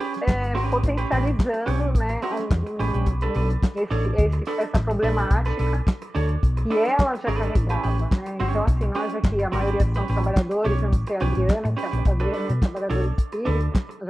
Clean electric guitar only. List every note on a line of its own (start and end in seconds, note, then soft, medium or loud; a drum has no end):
0.00 0.19 C#4 loud
0.00 0.14 G4 loud
0.00 0.13 B4 loud
0.14 muted clean electric guitar stroke medium
0.27 muted clean electric guitar stroke soft
0.42 muted clean electric guitar stroke soft
0.55 0.70 C#4 medium
0.55 0.69 G4 loud
0.55 0.69 B4 medium
0.70 0.81 C#4 medium
0.70 0.82 G4 medium
0.70 0.82 B4 medium
0.97 1.10 C#4 medium
0.97 1.10 G4 medium
0.97 1.11 B4 medium
1.11 1.27 C#4 medium
1.11 1.26 G4 medium
1.11 1.25 B4 medium
1.26 muted clean electric guitar stroke medium
1.53 muted clean electric guitar stroke soft
1.66 1.86 C#4 medium
1.66 1.81 G4 medium
1.66 1.81 C#5 medium
1.81 muted clean electric guitar stroke medium
2.10 muted clean electric guitar stroke soft
2.22 2.43 C#4 medium
2.22 2.37 G4 medium
2.22 2.37 B4 loud
2.38 muted clean electric guitar stroke soft
2.51 muted clean electric guitar stroke medium
2.66 muted clean electric guitar stroke soft
2.79 2.94 C#4 medium
2.79 2.93 G4 medium
2.79 2.92 B4 medium
2.94 3.07 C#4 medium
2.94 3.08 G4 medium
2.94 3.07 B4 medium
3.08 muted clean electric guitar stroke soft
3.22 3.34 D4 medium
3.22 3.34 A4 medium
3.22 3.35 B4 medium
3.35 3.51 D4 medium
3.35 3.50 A4 medium
3.35 3.49 B4 medium
3.50 muted clean electric guitar stroke soft
3.78 muted clean electric guitar stroke medium
3.90 4.10 D4 medium
3.90 4.05 A4 medium
3.90 4.05 C#5 loud
4.05 muted clean electric guitar stroke soft
4.33 muted clean electric guitar stroke medium
4.47 4.67 D4 medium
4.47 4.61 A4 medium
4.47 4.60 B4 medium
4.62 muted clean electric guitar stroke soft
4.75 muted clean electric guitar stroke medium
4.90 muted clean electric guitar stroke medium
5.03 5.17 D4 medium
5.03 5.17 A4 medium
5.03 5.16 B4 medium
5.18 5.30 D4 medium
5.18 5.30 A4 medium
5.18 5.31 B4 medium
5.31 muted clean electric guitar stroke soft
5.46 5.58 D4 medium
5.46 5.59 A4 medium
5.46 5.59 B4 medium
5.59 5.75 D4 medium
5.59 5.74 A4 medium
5.59 5.73 B4 medium
5.74 muted clean electric guitar stroke soft
6.02 muted clean electric guitar stroke soft
6.15 6.34 D4 medium
6.15 6.29 A4 loud
6.15 6.29 C#5 loud
6.30 muted clean electric guitar stroke soft
6.57 muted clean electric guitar stroke soft
6.70 6.90 D4 medium
6.70 6.86 A4 loud
6.70 6.85 B4 medium
6.86 muted clean electric guitar stroke soft
6.99 muted clean electric guitar stroke medium
7.14 muted clean electric guitar stroke medium
7.27 7.42 D4 medium
7.27 7.42 A4 medium
7.27 7.41 B4 loud
7.42 7.55 D4 medium
7.42 7.56 A4 medium
7.42 7.55 B4 medium
7.55 muted clean electric guitar stroke soft
7.70 7.82 C#4 medium
7.70 7.82 G4 medium
7.70 7.83 B4 medium
7.83 7.99 C#4 medium
7.83 7.98 G4 medium
7.83 7.97 B4 medium
7.98 muted clean electric guitar stroke soft
8.27 muted clean electric guitar stroke soft
8.40 8.60 C#4 loud
8.40 8.55 G4 loud
8.40 8.54 C#5 loud
8.55 muted clean electric guitar stroke medium
8.83 muted clean electric guitar stroke medium
8.95 9.15 C#4 medium
8.95 9.11 G4 medium
8.95 9.10 B4 medium
9.11 muted clean electric guitar stroke medium
9.24 muted clean electric guitar stroke medium
9.39 muted clean electric guitar stroke soft
9.52 9.67 C#4 medium
9.52 9.66 G4 medium
9.52 9.65 B4 loud
9.67 9.79 C#4 medium
9.67 9.80 G4 medium
9.67 9.80 B4 medium
9.96 10.07 C#4 medium
9.96 10.08 G4 medium
9.96 10.09 B4 medium
10.08 10.24 C#4 medium
10.08 10.23 G4 medium
10.08 10.22 B4 medium
10.23 muted clean electric guitar stroke soft
10.51 muted clean electric guitar stroke soft
10.64 10.84 C#4 medium
10.64 10.79 G4 medium
10.64 10.79 C#5 medium
10.80 muted clean electric guitar stroke soft
11.07 muted clean electric guitar stroke medium
11.21 11.41 C#4 loud
11.21 11.35 G4 medium
11.21 11.35 B4 loud
11.36 muted clean electric guitar stroke soft
11.49 muted clean electric guitar stroke medium
11.64 muted clean electric guitar stroke medium
11.77 11.91 C#4 medium
11.77 11.91 G4 medium
11.77 11.90 B4 medium
11.91 12.05 C#4 medium
11.91 12.05 G4 medium
11.91 12.05 B4 medium
12.05 muted clean electric guitar stroke soft
12.20 12.32 D4 medium
12.20 12.32 A4 medium
12.20 12.33 B4 medium
12.33 12.49 D4 medium
12.33 12.48 A4 medium
12.33 12.47 B4 medium
12.48 muted clean electric guitar stroke soft
12.77 muted clean electric guitar stroke soft
12.90 13.10 D4 medium
12.90 13.05 A4 medium
12.90 13.04 C#5 medium
13.05 muted clean electric guitar stroke soft
13.33 muted clean electric guitar stroke soft
13.45 13.66 D4 medium
13.45 13.60 A4 medium
13.45 13.59 B4 medium
13.60 muted clean electric guitar stroke soft
13.74 muted clean electric guitar stroke soft
13.89 muted clean electric guitar stroke soft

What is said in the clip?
é, potencializando né, um, um, esse, esse, essa problemática que ela já carregava, né? Então, assim, nós aqui, a maioria são trabalhadores, eu não sei a Adriana, se a Adriana é trabalhadora espírita, mas